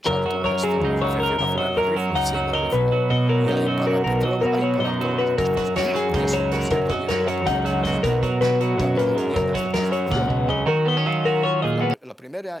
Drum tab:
HH |-------|-------|-------|-------|
SD |-------|-------|-------|-------|
FT |-------|-------|-------|-------|
BD |-------|-------|-------|-------|

HH |xxxxxxx|xxxxxxx|xxxxxxx|xxxx---|
SD |-ooo--o|-oo---o|--o----|-oo-o--|
FT |-------|-------|-------|------o|
BD |oo--o--|oo--o-o|oo--o--|oo--oo-|

HH |-------|
SD |-------|
FT |-------|
BD |-------|